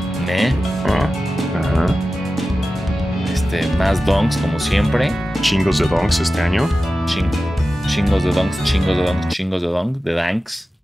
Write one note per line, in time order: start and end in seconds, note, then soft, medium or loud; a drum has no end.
0.00 0.39 F#2 medium
0.00 0.53 F#2 medium
0.00 1.85 F#2 medium
0.00 0.38 C#3 medium
0.00 0.18 F#3 loud
0.00 0.42 F#3 medium
0.00 0.16 A3 medium
0.00 0.15 C#4 medium
0.00 0.16 C#4 medium
0.00 0.17 C#5 medium
0.00 closed hi-hat soft
0.14 0.41 A3 medium
0.14 0.42 C#4 medium
0.14 0.90 C#4 medium
0.14 0.65 B4 medium
0.14 snare soft
0.14 closed hi-hat medium
0.18 0.41 F#3 medium
0.26 closed hi-hat soft
0.38 1.16 F#2 medium
0.38 0.87 C#3 medium
0.38 0.66 F#3 medium
0.38 0.64 A3 medium
0.38 snare loud
0.38 closed hi-hat medium
0.42 1.39 A3 medium
0.42 0.64 C#4 medium
0.51 0.80 F#3 medium
0.51 kick medium
0.51 closed hi-hat soft
0.63 2.64 F#3 medium
0.63 0.89 F#3 medium
0.63 0.90 A3 medium
0.63 0.91 C#4 medium
0.63 0.90 E5 medium
0.63 snare soft
0.63 open hi-hat medium
0.77 snare soft
0.77 closed hi-hat soft
0.88 0.98 F#2 medium
0.88 1.15 C#3 medium
0.88 1.14 F#3 medium
0.88 1.14 A3 medium
0.88 1.64 C#4 medium
0.88 1.13 C#4 medium
0.88 1.15 C#5 medium
0.88 kick medium
0.88 closed hi-hat medium
1.00 1.48 F#2 medium
1.00 kick medium
1.00 closed hi-hat soft
1.13 1.65 F#2 medium
1.13 1.86 C#3 medium
1.13 1.37 C#3 medium
1.13 1.39 F#3 medium
1.13 1.40 A3 medium
1.13 1.40 C#4 medium
1.13 1.64 A4 medium
1.13 closed hi-hat medium
1.26 snare soft
1.26 closed hi-hat soft
1.38 1.87 C#3 medium
1.38 1.65 F#3 medium
1.38 2.41 A3 medium
1.38 1.64 A3 medium
1.38 1.62 C#4 medium
1.38 snare loud
1.38 closed hi-hat medium
1.63 1.74 C#2 medium
1.63 1.88 F#3 medium
1.63 1.89 A3 medium
1.63 1.89 C#4 medium
1.63 2.15 C#4 medium
1.63 1.88 C#5 medium
1.63 closed hi-hat medium
1.75 1.85 F#2 medium
1.75 kick medium
1.75 closed hi-hat soft
1.88 2.36 F#2 medium
1.88 2.07 F#2 loud
1.88 3.36 F#2 medium
1.88 2.37 C#3 medium
1.88 2.14 F#3 loud
1.88 2.13 A3 medium
1.88 2.12 C#4 medium
1.88 2.13 C#5 medium
1.88 kick medium
1.88 closed hi-hat medium
2.01 closed hi-hat soft
2.13 2.33 F#2 medium
2.13 2.38 F#3 medium
2.13 2.38 A3 medium
2.13 2.39 C#4 medium
2.13 2.87 C#4 medium
2.13 2.63 B4 medium
2.13 closed hi-hat medium
2.25 closed hi-hat soft
2.37 2.87 F#2 medium
2.37 2.85 C#3 medium
2.37 2.64 F#3 medium
2.37 2.63 A3 medium
2.37 2.61 C#4 medium
2.37 snare loud
2.37 closed hi-hat medium
2.42 3.86 A3 medium
2.50 2.78 F#2 medium
2.50 kick medium
2.62 3.85 F#3 medium
2.62 2.87 F#3 medium
2.62 2.88 A3 medium
2.62 2.89 C#4 medium
2.62 2.89 E5 medium
2.62 closed hi-hat medium
2.75 snare soft
2.75 closed hi-hat soft
2.87 2.97 F#2 medium
2.87 3.13 C#3 medium
2.87 3.11 F#3 medium
2.87 3.11 A3 medium
2.87 3.84 C#4 medium
2.87 3.10 C#4 medium
2.87 3.13 C#5 medium
2.87 kick medium
2.87 high tom medium
3.00 3.19 F#2 medium
3.00 kick medium
3.11 3.63 F#2 medium
3.11 3.84 C#3 medium
3.11 3.35 C#3 medium
3.11 3.36 F#3 medium
3.11 3.37 A3 medium
3.11 3.38 C#4 medium
3.11 3.62 A4 medium
3.26 snare medium
3.36 3.62 F#2 medium
3.36 3.85 C#3 medium
3.36 3.64 F#3 medium
3.36 3.63 A3 medium
3.36 3.60 C#4 medium
3.36 kick medium
3.61 3.86 E2 medium
3.61 3.86 A3 medium
3.61 3.85 C#4 medium
3.61 3.86 C#5 medium
3.61 snare medium
3.65 3.87 F#3 medium
3.65 4.18 D4 medium
3.73 3.83 D#2 medium
3.73 kick medium
3.85 3.95 D2 medium
3.85 5.60 D2 medium
3.85 4.13 F#5 medium
3.85 kick medium
3.85 closed hi-hat medium
3.98 4.08 D2 medium
3.98 kick medium
3.98 snare soft
4.10 4.48 D2 medium
4.10 5.86 F#3 medium
4.10 4.62 D5 medium
4.10 kick medium
4.10 closed hi-hat medium
4.16 4.65 A4 loud
4.35 snare medium
4.35 closed hi-hat medium
4.60 4.71 D2 medium
4.60 6.60 D3 medium
4.60 4.73 D4 medium
4.60 4.86 F#4 medium
4.60 4.87 G#4 medium
4.60 open hi-hat medium
4.72 5.01 D2 medium
4.72 5.10 E4 medium
4.72 kick medium
4.85 5.85 A3 medium
4.85 5.33 F#4 medium
4.85 5.35 C#5 medium
4.85 closed hi-hat medium
5.09 5.57 A1 medium
5.09 6.60 E4 medium
5.09 closed hi-hat medium
5.35 5.65 E4 medium
5.35 5.58 A4 medium
5.35 snare loud
5.35 closed hi-hat medium
5.60 5.85 D2 medium
5.60 6.11 D4 medium
5.60 5.85 A4 medium
5.60 closed hi-hat medium
5.72 5.82 D2 medium
5.72 kick medium
5.84 5.94 E2 medium
5.84 7.08 E2 medium
5.84 6.09 F#5 medium
5.84 kick medium
5.84 closed hi-hat medium
5.97 6.07 E2 medium
5.97 kick medium
5.97 snare soft
6.09 6.56 E2 medium
6.09 7.57 B3 medium
6.09 6.60 A4 loud
6.09 6.59 E5 medium
6.09 kick medium
6.09 closed hi-hat medium
6.34 snare loud
6.34 closed hi-hat medium
6.59 7.61 E3 medium
6.59 6.83 D4 medium
6.59 6.84 G#4 medium
6.59 6.82 G#4 medium
6.59 open hi-hat medium
6.71 7.09 E2 medium
6.71 kick medium
6.83 8.33 D4 medium
6.83 7.30 E4 medium
6.83 7.34 D5 medium
6.83 closed hi-hat medium
7.07 7.33 F#2 medium
7.07 closed hi-hat medium
7.20 7.49 E2 medium
7.20 kick medium
7.32 7.58 E2 medium
7.32 7.61 E4 medium
7.32 7.58 B4 medium
7.32 snare loud
7.32 closed hi-hat medium
7.57 7.67 D2 medium
7.57 9.34 D2 medium
7.57 8.08 D4 medium
7.57 7.84 B4 medium
7.57 kick medium
7.57 open hi-hat medium
7.83 7.94 D2 medium
7.83 9.06 F#3 medium
7.83 8.09 F#5 medium
7.83 closed hi-hat medium
7.97 8.06 D2 medium
8.07 8.45 D2 medium
8.07 8.32 A4 medium
8.07 8.58 D5 medium
8.07 kick medium
8.07 closed hi-hat medium
8.31 9.34 D3 medium
8.31 8.82 E4 medium
8.31 8.61 A4 medium
8.31 snare loud
8.31 closed hi-hat medium
8.56 8.68 D2 medium
8.56 9.30 A3 medium
8.56 8.83 F#4 medium
8.56 8.83 G#4 medium
8.56 open hi-hat medium
8.69 8.98 D2 medium
8.69 kick medium
8.81 9.34 E4 medium
8.81 9.34 F#4 medium
8.81 9.32 C#5 medium
8.81 closed hi-hat medium
9.07 9.34 E2 medium
9.07 9.34 A2 medium
9.07 9.34 F#3 medium
9.07 closed hi-hat medium
9.31 9.34 A3 medium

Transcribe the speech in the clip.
Me. Ah, ajá. Este, más donks, como siempre. Chingos de donks este año. Ching- chingos de donks, chingos de donks, chingos de donks, de danks.